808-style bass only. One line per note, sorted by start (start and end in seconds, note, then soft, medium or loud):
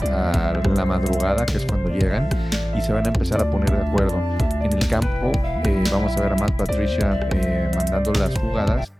0.02 0.24 C2 loud
0.23 0.33 E2 loud
0.34 0.63 C2 loud
0.65 1.45 C2 loud
1.48 1.68 C3 loud
1.69 1.91 F1 loud
1.90 2.00 F2 loud
2.01 2.23 F1 loud
2.22 2.31 C2 loud
2.31 3.11 A1 loud
3.15 3.35 F2 loud
3.35 3.66 D2 loud
3.67 3.97 D2 loud
3.98 4.38 F2 loud
4.40 4.80 D2 loud
4.81 5.01 D2 loud
5.02 5.25 E1 loud
5.23 5.33 G1 loud
5.34 5.56 E1 loud
5.55 5.64 E2 loud
5.65 6.45 B1 loud
6.48 6.68 E1 loud
6.69 6.91 C2 loud
6.90 7.00 E2 loud
7.01 7.30 C2 loud
7.31 8.11 C2 loud
8.15 8.35 C3 loud
8.36 8.58 F1 loud
8.56 8.67 F2 loud
8.67 8.86 F1 loud